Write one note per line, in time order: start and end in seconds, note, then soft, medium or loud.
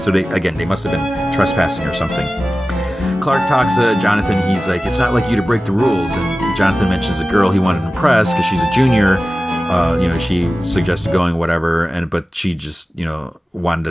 0.00 0.41 E2 medium
0.00 0.12 C#3 medium
0.00 0.13 E3 medium
0.00 0.13 F#3 medium
0.00 0.13 A3 medium
0.00 0.13 C#4 medium
0.00 0.14 E4 medium
0.00 0.18 E4 medium
0.00 0.13 F#4 medium
0.00 0.19 C#5 medium
0.24 0.34 C#3 medium
0.24 0.35 E3 medium
0.24 0.34 F#3 medium
0.24 0.35 A3 medium
0.24 0.35 C#4 medium
0.24 0.35 E4 medium
0.24 0.35 F#4 medium
0.53 1.03 A1 medium
0.53 0.74 C#3 medium
0.53 0.74 E3 medium
0.53 0.75 G#3 medium
0.53 0.75 A3 medium
0.53 0.75 C#4 medium
0.53 0.75 E4 medium
0.53 0.75 G#4 medium
0.53 0.75 A4 medium
0.84 0.96 C#3 medium
0.84 0.96 E3 medium
0.84 0.96 G#3 medium
0.84 0.96 A3 medium
0.84 1.13 C#4 medium
0.84 0.97 C#4 medium
0.84 0.97 E4 medium
0.84 0.97 G#4 medium
0.84 0.97 A4 medium
0.84 1.15 G#5 medium
1.15 1.64 E1 medium
1.15 1.36 C#3 medium
1.15 1.36 E3 medium
1.15 1.36 G#3 medium
1.15 1.36 A3 medium
1.15 1.73 C#4 medium
1.15 1.36 C#4 medium
1.15 1.36 E4 medium
1.15 1.36 G#4 medium
1.15 1.37 A4 medium
1.15 1.74 G#5 medium
1.47 1.58 C#3 medium
1.47 1.58 E3 medium
1.47 1.58 G#3 medium
1.47 1.58 A3 medium
1.47 1.58 C#4 medium
1.47 1.58 E4 medium
1.47 1.58 G#4 medium
1.47 1.58 A4 medium
1.65 1.77 A3 soft
1.65 1.77 C#4 soft
1.65 1.76 G#4 medium
1.76 2.26 F1 medium
1.76 1.97 F3 medium
1.76 2.05 A3 medium
1.76 1.97 C4 medium
1.76 1.98 E4 medium
1.76 1.98 A4 medium
1.80 2.13 E5 medium
2.08 2.19 F3 medium
2.08 2.39 A3 medium
2.08 2.19 C4 medium
2.08 2.20 E4 medium
2.08 2.20 A4 medium
2.08 2.40 F5 medium
2.37 2.87 C2 medium
2.37 2.58 F3 medium
2.37 2.67 F3 medium
2.37 2.59 C4 medium
2.37 2.59 E4 medium
2.37 2.59 A4 medium
2.43 2.70 D5 medium
2.69 2.92 E3 medium
2.69 2.80 F3 medium
2.69 2.80 C4 medium
2.69 2.81 E4 medium
2.69 2.81 A4 medium
2.74 2.95 C5 medium
2.87 2.99 C4 soft
2.87 3.00 E4 soft
2.87 2.99 A4 medium
2.98 3.48 D2 medium
2.98 3.20 D3 medium
2.98 3.20 F#3 medium
2.98 3.20 A3 medium
2.98 3.20 C#4 medium
2.98 3.20 F#4 medium
3.03 3.21 A4 medium
3.29 3.41 D3 medium
3.29 3.41 F#3 medium
3.29 3.41 A3 medium
3.29 3.59 C#4 medium
3.29 3.42 C#4 medium
3.29 3.42 F#4 medium
3.29 3.60 A5 medium
3.34 3.43 A4 medium
3.61 4.11 A1 medium
3.61 3.82 D3 medium
3.61 3.82 F#3 medium
3.61 3.82 A3 medium
3.61 4.07 C#4 medium
3.61 3.82 C#4 medium
3.61 3.82 F#4 medium
3.61 3.82 A4 medium
3.61 4.09 A5 medium
3.92 4.03 D3 medium
3.92 4.04 F#3 medium
3.92 4.04 A3 medium
3.92 4.04 C#4 medium
3.92 4.04 F#4 medium
3.92 4.04 A4 medium
4.10 4.23 A3 soft
4.10 4.23 C#4 medium
4.10 4.23 F#4 medium
4.21 4.72 E2 medium
4.21 4.43 E3 medium
4.21 4.51 B3 medium
4.21 4.44 B3 medium
4.21 4.44 D4 medium
4.21 4.55 F#5 medium
4.25 4.44 G#4 medium
4.25 4.45 B4 medium
4.53 4.65 E3 medium
4.53 4.84 G#3 medium
4.53 4.65 B3 medium
4.53 4.65 D4 medium
4.53 4.66 G#4 medium
4.53 4.66 B4 medium
4.53 4.87 E5 medium
4.82 5.33 B1 medium
4.82 5.05 E3 medium
4.82 5.03 B3 medium
4.82 5.05 B3 medium
4.82 5.05 D4 medium
4.82 5.06 G#4 medium
4.82 5.06 B4 medium
4.82 5.06 G#5 medium
5.04 5.35 B3 medium
5.04 5.35 F#5 medium
5.17 5.27 E3 medium
5.17 5.28 B3 medium
5.17 5.28 D4 medium
5.17 5.28 G#4 medium
5.17 5.28 B4 medium
5.36 5.48 B3 soft
5.36 5.48 D4 soft
5.36 5.47 G#4 medium
5.45 5.95 A1 medium
5.45 5.68 C#3 medium
5.45 5.68 E3 medium
5.45 5.68 G#3 medium
5.45 5.68 A3 medium
5.45 5.68 C#4 medium
5.45 5.68 G#4 medium
5.50 5.68 E4 medium
5.50 5.68 A4 medium
5.78 5.89 C#3 medium
5.78 5.90 E3 medium
5.78 5.89 G#3 medium
5.78 5.90 A3 medium
5.78 6.07 C#4 medium
5.78 5.90 C#4 medium
5.78 5.89 E4 medium
5.78 5.90 G#4 medium
5.78 5.90 A4 medium
5.78 6.15 G#5 medium
6.07 6.57 E1 medium
6.07 6.28 C#3 medium
6.07 6.29 E3 medium
6.07 6.29 G#3 medium
6.07 6.29 A3 medium
6.07 6.29 C#4 medium
6.07 6.38 E4 medium
6.07 6.29 E4 medium
6.07 6.29 G#4 medium
6.07 6.29 A4 medium
6.13 6.42 C#6 medium
6.39 6.50 C#3 medium
6.39 6.51 E3 medium
6.39 6.51 G#3 medium
6.39 6.51 A3 medium
6.39 6.51 C#4 medium
6.39 6.57 E4 medium
6.39 6.52 E4 medium
6.39 6.51 G#4 medium
6.39 6.52 A4 medium
6.39 6.58 B5 medium
6.57 6.70 A3 soft
6.57 6.69 C#4 medium
6.57 6.70 C#4 soft
6.57 6.70 G#4 medium
6.57 6.71 A5 medium
6.69 7.19 C2 medium
6.69 6.90 C3 medium
6.69 6.91 G3 medium
6.69 7.77 A#3 medium
6.69 6.90 A#3 medium
6.69 6.91 E4 medium
6.69 6.91 G4 medium
6.69 7.79 G5 medium
7.00 7.12 C3 medium
7.00 7.12 G3 medium
7.00 7.12 A#3 medium
7.00 7.12 E4 medium
7.00 7.12 G4 medium
7.30 7.80 G2 medium
7.30 7.52 C3 medium
7.30 7.52 G3 medium
7.30 7.52 A#3 medium
7.30 7.52 E4 medium
7.30 7.52 G4 medium
7.63 7.74 C3 medium
7.63 7.74 G3 medium
7.63 7.74 A#3 medium
7.63 7.75 E4 medium
7.63 7.74 G4 medium
7.81 7.93 A#3 soft
7.81 7.92 E4 soft
7.81 7.93 G4 medium
7.93 8.43 F2 medium
7.93 8.13 F3 medium
7.93 8.14 C4 medium
7.93 8.14 E4 medium
7.93 8.14 A4 medium
8.25 8.36 F3 medium
8.25 8.36 C4 medium
8.25 8.54 C4 medium
8.25 8.36 E4 medium
8.25 8.36 A4 medium
8.29 8.56 A5 loud
8.55 9.05 C2 medium
8.55 8.76 F3 medium
8.55 8.84 C4 medium
8.55 8.76 C4 medium
8.55 8.76 E4 medium
8.55 8.76 A4 medium
8.55 8.85 A5 medium
8.87 8.98 F3 medium
8.87 8.98 C4 medium
8.87 9.04 C4 medium
8.87 8.98 E4 medium
8.87 8.98 A4 medium
8.87 9.06 G5 medium
9.05 10.07 B3 medium
9.05 9.18 C4 soft
9.05 9.17 E4 soft
9.05 9.17 A4 medium
9.05 10.08 G#5 medium
9.16 9.66 E2 medium
9.16 9.38 E3 medium
9.16 9.38 B3 medium
9.16 9.38 D4 medium
9.16 9.39 G#4 medium
9.16 9.38 B4 medium
9.50 9.60 E3 medium
9.50 9.60 B3 medium
9.50 9.61 D4 medium
9.50 9.61 G#4 medium
9.50 9.60 B4 medium
9.78 10.28 B1 medium
9.78 10.00 E3 medium
9.78 10.00 B3 medium
9.78 10.00 D4 medium
9.78 10.00 G#4 medium
9.78 10.00 B4 medium
10.11 10.21 E3 medium
10.11 10.22 B3 medium
10.11 10.22 D4 medium
10.11 10.22 G#4 medium
10.11 10.22 B4 medium
10.29 10.42 B3 soft
10.29 10.42 D4 soft
10.29 10.41 G#4 soft
10.40 10.65 A1 medium
10.40 10.59 C#3 medium
10.40 10.59 E3 medium
10.40 10.62 G#3 medium
10.40 10.60 A3 medium
10.40 10.60 C#4 medium
10.40 10.61 E4 medium
10.40 10.59 G#4 medium
10.40 10.61 A4 medium
10.60 10.72 A3 soft
10.60 10.72 C#4 soft
10.60 10.72 G#4 soft
10.71 10.98 G#1 medium
10.71 10.83 C#3 medium
10.71 10.84 E3 medium
10.71 10.84 G#3 medium
10.71 10.84 A3 medium
10.71 10.84 C#4 medium
10.71 10.84 E4 medium
10.71 10.84 A4 medium
10.75 10.84 G#4 medium
11.01 11.19 A1 medium
11.01 11.19 C#3 medium
11.01 11.19 G#3 medium
11.05 11.19 E3 medium
11.05 11.19 A3 medium
11.05 11.19 C#4 medium
11.05 11.19 E4 medium
11.05 11.19 G#4 medium
11.05 11.19 A4 medium
11.05 11.19 C#5 medium